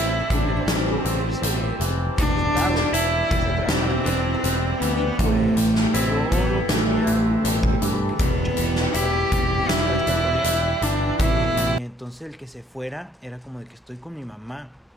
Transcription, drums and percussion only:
0.30 kick, closed hi-hat
0.68 snare, closed hi-hat
1.05 closed hi-hat
1.43 closed hi-hat
1.81 closed hi-hat
2.18 kick, closed hi-hat
2.57 closed hi-hat
2.75 snare
2.94 closed hi-hat
3.31 kick, closed hi-hat
3.69 snare, closed hi-hat
4.06 closed hi-hat
4.44 closed hi-hat
4.82 closed hi-hat
5.19 kick, closed hi-hat
5.57 closed hi-hat
5.75 snare
5.94 closed hi-hat
6.32 kick, closed hi-hat
6.69 snare, closed hi-hat
7.07 closed hi-hat
7.45 closed hi-hat
7.63 kick
7.82 closed hi-hat
8.19 kick, closed hi-hat
8.57 closed hi-hat
8.75 snare
8.94 closed hi-hat
9.32 kick, closed hi-hat
9.69 snare, closed hi-hat
10.07 closed hi-hat
10.44 closed hi-hat
10.82 closed hi-hat
11.19 kick, closed hi-hat
11.57 closed hi-hat

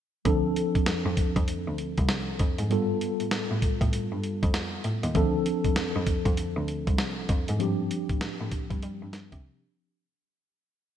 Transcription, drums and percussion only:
0.25 kick, closed hi-hat
0.56 closed hi-hat
0.75 kick, closed hi-hat
0.86 snare, closed hi-hat
1.17 kick, closed hi-hat
1.36 kick, closed hi-hat
1.48 closed hi-hat
1.78 closed hi-hat
1.98 kick, closed hi-hat
2.09 snare, closed hi-hat
2.39 kick, closed hi-hat
2.58 closed hi-hat
2.71 closed hi-hat
3.01 closed hi-hat
3.20 closed hi-hat
3.31 snare, closed hi-hat
3.62 kick, closed hi-hat
3.81 kick, closed hi-hat
3.93 closed hi-hat
4.24 closed hi-hat
4.43 kick, closed hi-hat
4.54 snare, closed hi-hat
4.84 closed hi-hat
5.03 closed hi-hat
5.15 kick, closed hi-hat
5.46 closed hi-hat
5.64 kick, closed hi-hat
5.76 snare, closed hi-hat
6.07 kick, closed hi-hat
6.25 kick, closed hi-hat
6.37 closed hi-hat
6.68 closed hi-hat
6.87 kick, closed hi-hat
6.98 snare, closed hi-hat
7.29 kick, closed hi-hat
7.48 closed hi-hat
7.60 closed hi-hat
7.91 closed hi-hat
8.09 kick, closed hi-hat
8.21 snare, closed hi-hat
8.51 kick, closed hi-hat
8.71 kick, closed hi-hat
8.82 closed hi-hat
9.13 snare, closed hi-hat
9.32 kick, closed hi-hat

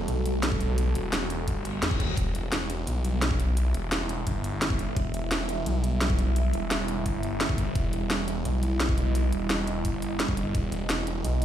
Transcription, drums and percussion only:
0.08 closed hi-hat
0.26 closed hi-hat
0.43 snare, closed hi-hat
0.52 kick
0.60 closed hi-hat
0.78 closed hi-hat
0.95 closed hi-hat
1.13 snare, closed hi-hat
1.30 closed hi-hat
1.48 kick, closed hi-hat
1.65 closed hi-hat
1.83 snare, closed hi-hat
1.91 kick
2.00 kick, closed hi-hat
2.17 kick, closed hi-hat
2.35 closed hi-hat
2.52 snare, closed hi-hat
2.70 closed hi-hat
2.87 closed hi-hat
3.05 closed hi-hat
3.22 snare, closed hi-hat
3.31 kick
3.40 closed hi-hat
3.57 closed hi-hat
3.74 closed hi-hat
3.92 snare, closed hi-hat
4.09 closed hi-hat
4.27 kick, closed hi-hat
4.44 closed hi-hat
4.62 snare, closed hi-hat
4.70 kick
4.79 closed hi-hat
4.97 kick, closed hi-hat
5.14 closed hi-hat
5.31 snare, closed hi-hat
5.49 closed hi-hat
5.66 closed hi-hat
5.84 closed hi-hat
6.01 snare, closed hi-hat
6.10 kick
6.19 closed hi-hat
6.36 closed hi-hat
6.53 closed hi-hat
6.71 snare, closed hi-hat
6.88 closed hi-hat
7.06 kick, closed hi-hat
7.23 closed hi-hat
7.41 snare, closed hi-hat
7.49 kick
7.58 kick, closed hi-hat
7.75 kick, closed hi-hat
7.93 closed hi-hat
8.10 snare, closed hi-hat
8.28 closed hi-hat
8.45 closed hi-hat
8.63 closed hi-hat
8.80 snare, closed hi-hat
8.89 kick
8.98 closed hi-hat
9.15 closed hi-hat
9.33 closed hi-hat
9.50 snare, closed hi-hat
9.67 closed hi-hat
9.85 kick, closed hi-hat
10.02 closed hi-hat
10.20 snare, closed hi-hat
10.29 kick
10.37 closed hi-hat
10.55 kick, closed hi-hat
10.72 closed hi-hat
10.90 snare, closed hi-hat
11.07 closed hi-hat
11.24 closed hi-hat
11.42 closed hi-hat

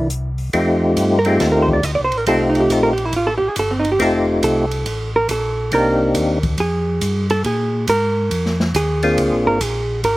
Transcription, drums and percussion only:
0.10 closed hi-hat
0.38 open hi-hat
0.53 kick, ride
0.97 kick, hi-hat pedal, ride
1.25 ride
1.40 kick, snare, ride
1.69 kick
1.83 kick, hi-hat pedal, ride
2.12 ride
2.26 kick, ride
2.55 ride
2.70 kick, hi-hat pedal, ride
2.98 ride
3.13 kick, ride
3.56 kick, hi-hat pedal, ride
3.85 ride
4.00 kick, ride
4.43 kick, hi-hat pedal, ride
4.71 ride
4.86 kick, ride
5.29 kick, hi-hat pedal, ride
5.72 kick, ride
6.15 kick, hi-hat pedal, ride
6.43 kick, ride
6.58 kick, ride
7.01 kick, hi-hat pedal, ride
7.30 ride
7.44 kick, ride
7.87 kick, hi-hat pedal, ride
8.31 kick, ride
8.46 snare
8.60 snare
8.74 kick, hi-hat pedal, ride
9.03 ride
9.18 kick, ride
9.61 kick, hi-hat pedal, ride
10.04 kick, ride

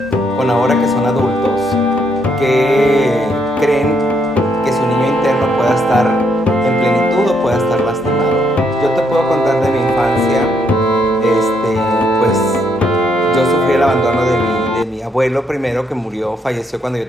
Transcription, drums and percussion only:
0.12 frame drum
1.19 frame drum
1.45 frame drum
1.72 frame drum
1.98 frame drum
2.24 frame drum
3.30 frame drum
3.57 frame drum
3.83 frame drum
4.10 frame drum
4.37 frame drum
5.41 frame drum
5.68 frame drum
5.94 frame drum
6.20 frame drum
6.46 frame drum
7.52 frame drum
7.79 frame drum
8.05 frame drum
8.31 frame drum
8.57 frame drum
9.63 frame drum
9.89 frame drum
10.16 frame drum
10.42 frame drum
10.69 frame drum
11.75 frame drum
12.01 frame drum
12.28 frame drum
12.55 frame drum
12.81 frame drum
13.87 frame drum
14.13 frame drum
14.40 frame drum
14.67 frame drum

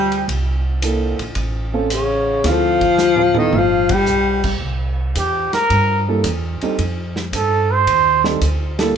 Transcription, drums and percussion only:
0.12 ride
0.28 kick, ride
0.82 hi-hat pedal, ride
1.19 ride
1.35 kick, ride
1.90 hi-hat pedal, ride
2.44 kick, snare, ride
2.81 kick, ride
2.98 snare, hi-hat pedal
3.16 mid tom
3.34 mid tom
3.53 high tom
3.89 kick, ride
4.06 hi-hat pedal
4.44 kick, crash
4.61 kick
5.15 kick, hi-hat pedal, ride
5.53 snare, ride
5.70 kick, ride
6.24 kick, hi-hat pedal, ride
6.61 ride
6.79 kick, ride
7.16 snare
7.33 kick, hi-hat pedal, ride
7.87 kick, ride
8.24 snare
8.41 kick, hi-hat pedal, ride
8.79 snare, ride

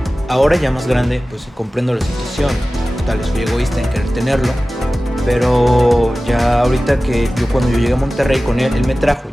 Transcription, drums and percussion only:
0.06 kick, closed hi-hat, shaker
0.18 shaker
0.30 open hi-hat, shaker
0.42 shaker
0.54 kick, snare, clap, closed hi-hat, shaker
0.67 shaker
0.79 open hi-hat, shaker
0.91 shaker
1.03 kick, snare
2.01 kick, closed hi-hat, crash, tambourine, shaker
2.13 shaker
2.25 open hi-hat, tambourine, shaker
2.38 shaker
2.49 kick, snare, clap, closed hi-hat, tambourine, shaker
2.62 shaker
2.74 open hi-hat, tambourine, shaker
2.86 shaker
2.98 kick, closed hi-hat, shaker
3.11 shaker
3.23 open hi-hat, tambourine, shaker
3.35 shaker
3.47 kick, snare, clap, closed hi-hat, tambourine, shaker
3.59 shaker
3.72 open hi-hat, tambourine, shaker
3.84 shaker
3.96 kick, closed hi-hat, tambourine, shaker
4.08 shaker
4.20 open hi-hat, tambourine, shaker
4.33 shaker
4.44 kick, snare, clap, closed hi-hat, tambourine, shaker
4.57 shaker
4.69 open hi-hat, tambourine, shaker
4.81 shaker
4.94 kick, closed hi-hat, tambourine, shaker
5.06 shaker
5.18 open hi-hat, shaker
5.30 shaker
5.42 kick, snare, clap, closed hi-hat, tambourine, shaker
5.54 shaker
5.67 open hi-hat, tambourine, shaker
5.79 shaker
5.91 kick, closed hi-hat, tambourine, shaker
6.03 shaker
6.15 open hi-hat, tambourine, shaker
6.28 shaker
6.40 kick, snare, clap, closed hi-hat, tambourine, shaker
6.52 shaker
6.64 open hi-hat, tambourine, shaker
6.76 shaker
6.89 kick, closed hi-hat, shaker
7.01 shaker
7.13 open hi-hat, tambourine, shaker
7.25 shaker
7.37 kick, snare, clap, closed hi-hat, tambourine, shaker
7.50 shaker
7.62 open hi-hat, tambourine, shaker
7.74 shaker
7.86 kick, closed hi-hat, tambourine, shaker
7.98 shaker
8.11 open hi-hat, tambourine, shaker
8.23 shaker
8.35 kick, snare, clap, closed hi-hat, tambourine, shaker
8.47 shaker
8.59 open hi-hat, tambourine, shaker
8.71 shaker
8.84 kick, closed hi-hat, shaker
8.96 shaker
9.08 open hi-hat, tambourine, shaker

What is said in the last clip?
Ahora ya más grande, pues comprendo la situación. Tal vez fui egoísta en querer tenerlo, pero ya ahorita que yo cuando yo llegué a Monterrey con él, él me trajo,